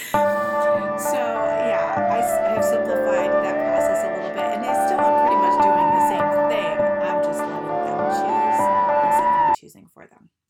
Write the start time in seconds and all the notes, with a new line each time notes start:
0.14 A2 D5, tabla na, tabla ge
0.75 D3, tabla tin, tabla ge
1.05 tabla na
1.36 D3 E5, tabla na
1.90 G5
1.97 F5, tabla na, tabla ge
2.01 D2
2.29 E5
2.57 D5, tabla tin, tabla ge
2.62 A2
2.89 C5
3.18 D5, tabla na
3.24 D3
3.50 E5
3.77 tabla tin
3.85 D3
4.38 F5, tabla na
4.46 D2
4.68 G5, tabla na
4.98 A5, tabla na, tabla ge
5.09 A2
5.28 B5, tabla te
5.59 A5, tabla na, tabla ge
5.71 D3
5.89 tabla ge
6.19 D5, tabla na, tabla ge
6.33 D3
6.79 tabla tin, tabla ge
6.95 D2
7.09 tabla na
7.39 tabla na
7.56 A2
7.69 F5, tabla na
7.99 G5, tabla na, tabla ge
8.17 D3
8.29 A5, tabla te
8.59 B5, tabla tin, tabla ge
8.79 D3
8.89 A5, tabla na
9.03 tabla ke
9.19 B5, tabla te
9.35 A#5
9.40 D2
9.48 A5, tabla te